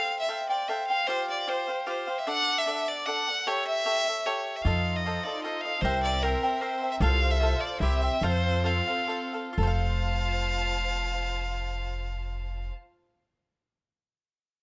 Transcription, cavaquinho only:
0.00 0.27 A4 medium
0.00 0.28 C5 medium
0.00 0.28 F5 medium
0.00 0.28 G5 medium
0.29 0.49 A4 soft
0.29 0.49 C5 medium
0.29 0.49 F5 medium
0.29 0.48 G5 medium
0.49 0.68 C5 soft
0.49 0.68 F5 soft
0.49 0.68 G5 soft
0.69 0.89 A4 medium
0.69 0.89 C5 medium
0.69 0.89 F5 medium
0.69 0.89 G5 medium
0.90 1.08 C5 soft
0.90 1.08 F5 soft
0.90 1.08 G5 soft
1.08 1.46 F4 medium
1.08 1.47 G4 medium
1.08 1.48 C5 medium
1.08 1.48 F5 medium
1.47 1.68 F4 medium
1.47 1.68 G4 medium
1.47 1.68 C5 medium
1.47 1.67 F5 medium
1.68 1.86 G4 soft
1.68 1.86 C5 soft
1.68 1.86 F5 soft
1.86 2.07 F4 medium
1.86 2.07 G4 medium
1.86 2.07 C5 medium
1.86 2.06 F5 medium
2.07 2.27 G4 soft
2.07 2.26 C5 soft
2.07 2.26 F5 soft
2.27 2.65 D4 medium
2.27 2.67 A4 medium
2.27 2.66 D5 medium
2.27 2.66 F#5 medium
2.66 3.05 D4 medium
2.66 3.07 A4 medium
2.66 3.06 D5 medium
2.66 3.06 F#5 medium
3.06 3.26 D4 medium
3.06 3.27 A4 medium
3.06 3.27 D5 medium
3.06 3.27 F#5 medium
3.28 3.46 D5 soft
3.28 3.46 F#5 soft
3.47 3.84 G4 medium
3.47 3.85 A4 medium
3.47 3.84 C#5 medium
3.47 3.85 E5 medium
3.85 4.06 G4 medium
3.85 4.06 A4 medium
3.85 4.06 C#5 medium
3.85 4.06 E5 medium
4.08 4.25 A4 soft
4.08 4.25 C#5 soft
4.08 4.26 E5 soft
4.26 4.64 G4 medium
4.26 4.65 A4 medium
4.26 4.65 C#5 medium
4.26 4.66 E5 medium
4.65 5.04 F4 medium
4.65 5.05 A4 medium
4.65 5.06 C5 medium
4.65 5.05 D#5 medium
5.06 5.26 F4 medium
5.06 5.25 A4 medium
5.06 5.24 C5 medium
5.06 5.24 D#5 medium
5.25 5.43 A4 soft
5.25 5.44 C5 soft
5.25 5.44 D#5 soft
5.44 5.65 F4 medium
5.44 5.65 A4 medium
5.44 5.65 C5 medium
5.44 5.64 D#5 medium
5.65 5.84 A4 soft
5.65 5.83 C5 soft
5.65 5.84 D#5 soft
5.84 6.22 A#4 medium
5.84 6.23 C5 medium
5.84 6.23 E5 medium
5.84 6.23 G5 medium
6.23 6.43 A#4 medium
6.23 6.43 C5 medium
6.23 6.43 E5 medium
6.23 6.42 G5 medium
6.43 6.61 C5 soft
6.43 6.61 E5 soft
6.43 6.62 G5 soft
6.61 6.82 A#4 medium
6.61 6.82 C5 medium
6.61 6.82 E5 medium
6.61 6.81 G5 medium
6.82 7.01 C5 soft
6.82 7.02 E5 soft
6.82 7.01 G5 soft
7.01 7.39 F4 medium
7.01 7.41 A4 medium
7.01 7.42 C5 medium
7.01 7.42 F5 medium
7.41 7.81 F4 medium
7.41 7.82 A4 medium
7.41 7.82 C5 medium
7.41 7.82 F5 medium
7.81 8.02 E4 medium
7.81 8.02 G4 medium
7.81 8.02 C5 medium
7.81 8.01 E5 medium
8.02 8.22 G4 soft
8.02 8.22 C5 soft
8.02 8.22 E5 medium
8.23 8.63 F4 medium
8.23 8.64 A4 medium
8.23 8.65 C5 medium
8.23 8.66 F5 medium
8.64 8.88 F4 medium
8.64 8.88 A4 medium
8.64 8.88 C5 medium
8.64 8.86 F5 medium
8.87 9.06 A4 soft
8.87 9.08 C5 soft
8.87 9.08 F5 soft
9.08 9.34 F4 medium
9.08 9.33 A4 medium
9.08 9.33 C5 medium
9.08 9.32 F5 medium
9.33 9.57 A4 soft
9.33 9.57 C5 soft
9.33 9.57 F5 medium
9.53 13.03 F4 medium
9.58 13.08 A4 medium
9.63 13.13 C5 medium
9.67 13.17 F5 medium

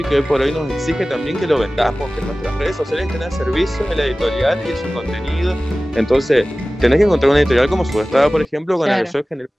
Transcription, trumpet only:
0.03 0.44 F#4 medium
0.69 1.31 F#4 loud
1.35 1.75 F#4 medium
1.79 1.88 D4 medium
2.01 2.62 D4 medium
3.54 4.15 E4 medium
4.20 4.60 A4 loud
4.63 5.03 G4 medium
5.08 5.90 F#4 medium

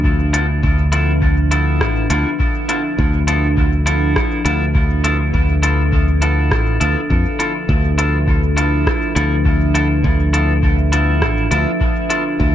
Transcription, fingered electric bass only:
0.00 0.61 D2 medium
0.63 1.81 D2 medium
1.81 2.07 A1 medium
2.10 2.24 D2 medium
2.99 4.14 D2 medium
4.45 5.31 D2 medium
5.34 6.51 D2 medium
6.51 6.78 A1 medium
6.81 6.95 D2 medium
7.10 7.24 F2 medium
7.69 8.84 D2 medium
9.16 10.02 D2 medium
10.04 11.22 D2 medium
11.22 11.48 A1 medium
11.51 11.65 D2 medium
12.40 12.55 D2 medium

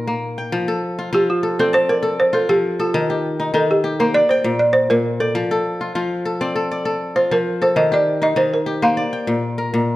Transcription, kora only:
0.00 0.58 A#2 medium
0.00 0.80 D#4 medium
0.00 0.74 A#4 medium
0.00 0.31 F5 medium
0.07 0.74 A#3 medium
0.38 1.31 G5 medium
0.52 1.12 F3 medium
0.68 1.43 A4 medium
0.99 1.12 F4 medium
1.13 2.48 F3 medium
1.13 2.32 F4 medium
1.43 2.02 A4 medium
1.59 3.39 C4 medium
1.59 1.89 D5 medium
1.73 2.60 A5 medium
1.89 3.00 D5 medium
2.03 2.79 A4 medium
2.33 3.84 F4 medium
2.49 2.99 F3 medium
2.79 4.06 A4 medium
2.94 3.53 D#3 medium
3.10 3.83 G4 medium
3.40 3.54 D#4 medium
3.54 4.20 D#3 medium
3.54 4.21 D#4 medium
3.84 5.25 G4 medium
4.00 5.57 A#3 medium
4.00 5.19 C5 medium
4.15 5.20 D5 medium
4.31 5.24 G5 medium
4.44 4.89 A#2 medium
4.91 5.41 A#2 medium
5.20 6.31 D5 medium
5.35 5.94 F3 medium
5.51 6.25 A4 medium
5.81 5.95 F4 medium
5.95 7.30 F3 medium
5.95 7.15 F4 medium
6.25 6.55 A4 medium
6.41 8.21 C4 medium
6.41 6.71 D5 medium
6.56 6.85 A4 medium
6.71 7.82 D5 medium
6.85 7.61 A4 medium
7.16 8.67 F4 medium
7.31 7.82 F3 medium
7.62 8.88 A4 medium
7.76 8.35 D#3 medium
7.92 8.66 G4 medium
8.22 8.36 D#4 medium
8.36 9.03 D#3 medium
8.36 9.03 D#4 medium
8.66 9.95 G4 medium
8.82 9.95 A#3 medium
8.82 9.95 C5 medium
8.97 9.95 D5 medium
9.13 9.95 G5 medium
9.27 9.72 A#2 medium
9.58 9.95 A#4 medium
9.74 9.95 A#2 medium

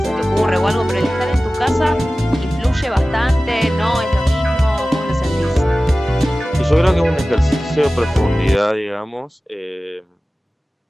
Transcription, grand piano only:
0.04 0.36 G3 soft
0.04 0.36 B3 soft
0.04 0.37 D4 soft
0.04 0.35 E4 soft
0.36 1.64 A3 medium
0.36 1.64 C#4 medium
0.36 1.64 E4 medium
0.36 0.44 F#4 soft
0.45 1.68 G#5 medium
1.67 2.94 B3 medium
1.67 2.94 C4 soft
1.67 2.95 D#4 soft
1.67 1.75 G#4 soft
1.75 2.98 A4 medium
2.95 5.20 D4 medium
2.95 5.20 E4 medium
2.95 5.20 G4 medium
2.95 5.21 C5 medium
5.23 5.54 D4 soft
5.23 5.57 E4 soft
5.23 5.57 G4 soft
5.23 5.56 B4 soft
5.55 6.83 D4 medium
5.55 6.84 F4 medium
5.55 6.84 A4 medium
5.55 6.85 B4 medium
6.86 8.14 D4 medium
6.86 8.14 F#4 medium
6.86 8.14 G#4 medium
6.86 8.15 B4 medium
8.15 8.24 B3 medium
8.15 8.55 E4 medium
8.15 8.55 G4 medium
8.15 8.55 A4 medium
8.21 8.55 C4 medium

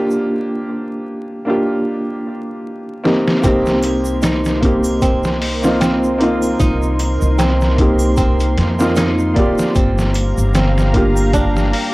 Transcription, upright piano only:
0.00 1.45 A#3 medium
0.00 1.47 D4 medium
0.00 1.48 F4 medium
0.00 1.50 G4 loud
1.45 3.00 A#3 medium
1.45 3.00 D4 medium
1.45 3.01 F4 medium
1.50 3.02 G4 medium
3.04 3.40 A#3 medium
3.04 3.42 C4 medium
3.04 3.43 D#4 medium
3.04 3.45 G4 loud
3.42 4.55 A#3 loud
3.42 4.55 C4 medium
3.42 4.56 D#4 medium
3.47 4.57 G4 loud
4.60 5.58 A#3 medium
4.60 5.59 C4 medium
4.60 5.60 D#4 medium
4.65 5.61 G4 medium
5.63 6.16 A#3 medium
5.63 6.16 C4 medium
5.63 6.17 D#4 medium
5.63 6.17 F4 loud
6.18 7.73 A#3 medium
6.18 7.74 C4 medium
6.18 7.75 D#4 medium
6.23 7.76 F4 loud
7.76 8.74 A#3 medium
7.76 8.75 C4 medium
7.76 8.76 D#4 medium
7.81 8.77 G4 medium
8.79 9.32 A#3 medium
8.79 9.32 C4 medium
8.79 9.33 D#4 medium
8.79 9.33 F4 loud
9.34 10.89 A#3 medium
9.34 10.91 F4 medium
9.34 10.90 D5 medium
9.39 10.91 G4 loud
10.92 11.90 A#3 medium
10.92 11.91 D4 medium
10.92 11.92 F4 medium
10.97 11.92 G4 medium

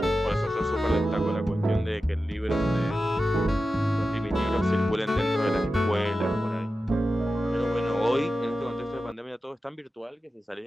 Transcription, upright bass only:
0.03 0.31 F#1 medium
0.31 0.48 A1 medium
0.49 muted upright bass stroke soft
0.60 0.88 C#2 medium
0.89 1.17 E2 medium
1.18 1.45 F#2 medium
1.47 1.74 G#2 loud
1.75 2.02 E2 medium
2.03 2.31 D#2 medium
2.31 2.59 C#2 medium
2.60 2.88 B1 medium
2.89 3.16 A1 medium
3.17 3.44 G#1 medium
3.45 3.61 F#1 medium
3.62 muted upright bass stroke soft
3.74 4.02 G#1 medium
4.02 4.30 A1 medium
4.30 4.58 C#2 medium
4.59 4.86 F#2 medium
4.88 5.15 C#3 medium
5.16 5.52 A2 medium
5.63 5.73 C#3 medium
5.74 6.28 F#2 medium
6.31 6.86 A2 medium
6.88 9.12 A#1 medium

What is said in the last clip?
Por eso yo súper destaco la cuestión de que el libro esté, los, mis libros circulen dentro de las escuelas, por ahí. Pero bueno, hoy, en este contexto de pandemia, todo es tan virtual que si salís